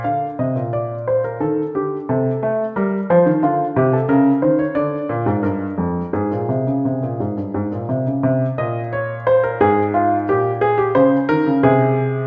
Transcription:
<<
  \new Staff \with { instrumentName = "Grand piano" } { \time 3/4 \key bes \mixolydian \tempo 4 = 88 f''8 ees''8 d''8 c''16 bes'16 a'8 g'8 | a'4 bes'8 c''8 f'8 g'16 a'16 | \key bes \dorian bes'8 c''16 des''16 d''4 bes'4 | aes'2~ aes'8 r8 |
r8 ees''8 des''8 c''16 bes'16 aes'8 f'8 | g'8 aes'16 g'16 c''8 bes'8 aes'4 | }
  \new Staff \with { instrumentName = "Grand piano" } { \clef bass \time 3/4 \key bes \mixolydian d8 c16 bes,4~ bes,16 ees8 d8 | c8 a8 g8 f16 ees16 d8 c8 | \key bes \dorian des8 ees8 d8 bes,16 aes,16 g,8 f,8 | aes,16 bes,16 c16 des16 c16 bes,16 aes,16 g,16 aes,16 bes,16 c16 des16 |
c8 bes,4. aes,4 | bes,4 des8 ees16 des16 c4 | }
>>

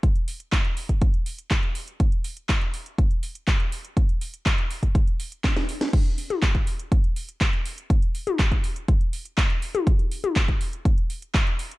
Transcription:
\new DrumStaff \with { instrumentName = "Drums" } \drummode { \time 4/4 \tempo 4 = 122 <hh bd>16 hh16 hho16 hh16 <hc hh bd>16 hh16 hho16 <hh bd>16 <hh bd>16 hh16 hho16 hh16 <hc hh bd>16 hh16 hho16 hh16 | <hh bd>16 hh16 hho16 hh16 <hc hh bd>16 hh16 hho16 hh16 <hh bd>16 hh16 hho16 hh16 <hc hh bd>16 hh16 hho16 hh16 | <hh bd>16 hh16 hho16 hh16 <hc hh bd>16 hh16 hho16 <hh bd>16 <hh bd>16 hh16 hho16 hh16 <hc hh bd sn>16 <hh sn>16 hho16 <hh sn>16 | <cymc hh bd>16 hh16 hho16 <hh tommh>16 <hc hh bd>16 <hh bd>16 hho16 hh16 <hh bd>16 hh16 hho16 hh16 <hc hh bd>16 hh16 hho16 hh16 |
<hh bd>16 hh16 hho16 <hh tommh>16 <hc hh bd>16 <hh bd>16 hho16 hh16 <hh bd>16 hh16 hho16 hh16 <hc hh bd>16 hh16 hho16 <hh tommh>16 | <hh bd>16 hh16 hho16 <hh tommh>16 <hc hh bd>16 <hh bd>16 hho16 hh16 <hh bd>16 hh16 hho16 hh16 <hc hh bd>16 hh16 hho16 hh16 | }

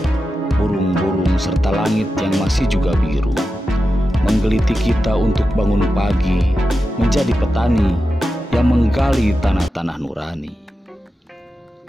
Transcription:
<<
  \new Staff \with { instrumentName = "Ambient pad" } { \time 4/4 \key cis \minor \tempo 4 = 99 << { <e gis' cis''>1 | <fis' a' e''>1~ | <fis' a' e''>1 | <dis' gis' dis''>1 | } \\ { cis'1~ | cis'1~ | cis'1 | cis'1 | } >> }
  \new Staff \with { instrumentName = "Synth stab" } { \time 4/4 \key cis \minor <e cis' dis'>8. <e cis' dis'>16 r8 <e cis' dis'>16 r16 <e cis' dis'>8. <e cis' dis'>8. <e cis' dis'>8 | <fis a e'>8. <fis a e'>16 r8 <fis a e'>16 r16 <fis a e'>8. <fis a e'>8. <fis a e'>8 | <fis a e'>8. <fis a e'>16 r8 <fis a e'>16 r16 <fis a e'>8. <fis a e'>8. <fis a e'>8 | <e cis' dis'>8. <e cis' dis'>16 r8 <e cis' dis'>16 r16 <e cis' dis'>8. <e cis' dis'>8. <e cis' dis'>8 | }
  \new Staff \with { instrumentName = "808-style bass" } { \clef bass \time 4/4 \key cis \minor r1 | fis,,8. gis,,8. r8 fis,,8. fis,,8. gis,,8 | fis,,8. fis,,8. gis,,8 fis,,8. fis,,8 r16 fis,,16 r16 | cis,8. dis,8. r8 cis,8. cis,8. dis,8 | }
  \new DrumStaff \with { instrumentName = "Drums" } \drummode { \time 4/4 bd8. bd16 r4 bd8 bd8 <ss sn>8. sn16 | bd8. bd16 r8 <ss sn>8 r8. bd16 <ss sn>8 bd16 sn16 | bd8. bd16 r4 bd8 bd8 <ss sn>8. sn16 | bd8. bd16 r8 <ss sn>8 r8. bd16 <ss sn>8 bd16 sn16 | }
>>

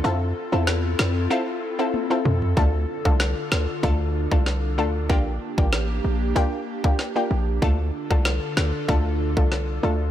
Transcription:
<<
  \new Staff \with { instrumentName = "Synth pluck" } { \time 4/4 \key d \minor \tempo 4 = 95 <c' e' f' a'>16 r8 <c' e' f' a'>16 r4 <c' e' f' a'>16 r8 <c' e' f' a'>16 r16 <c' e' f' a'>16 r8 | <a d' f' a'>16 r8 <a d' f' a'>16 r4 <a d' f' a'>16 r8 <a d' f' a'>16 r8 <a d' f' a'>16 r16 | <bes d' f' g'>16 r8 <bes d' f' g'>16 r4 <bes d' f' g'>16 r8 <bes d' f' g'>16 r16 <bes d' f' g'>16 r8 | <a d' f' a'>16 r8 <a d' f' a'>16 r4 <a d' f' a'>16 r8 <a d' f' a'>16 r8 <a d' f' a'>16 r16 | }
  \new Staff \with { instrumentName = "Analog synth pad" } { \time 4/4 \key d \minor << { a'1~ | a'1 | g'1 | a'1 | } \\ { <c' e' f'>1 | <d d' f'>1 | bes1 | <d d' f'>1 | } >> }
  \new Staff \with { instrumentName = "808-style bass" } { \clef bass \time 4/4 \key d \minor f,8 r16 e,8. f,8 r4. f,8 | d,8 r16 c,8 r16 d,16 r16 d,8. c,8. d,8 | bes,,8 r16 a,,8. bes,,8 r4. bes,,8 | d,8 r16 c,8 r16 d,16 r16 d,8. c,8. d,8 | }
  \new DrumStaff \with { instrumentName = "Drums" } \drummode { \time 4/4 r4 sn8 sn8 r4 tommh8 toml16 tomfh16 | bd8. bd16 sn8 sn8 bd8. bd16 sn4 | bd8. bd16 sn4 bd8. bd16 sn4 | bd8. bd16 sn8 sn8 bd8. bd16 sn4 | }
>>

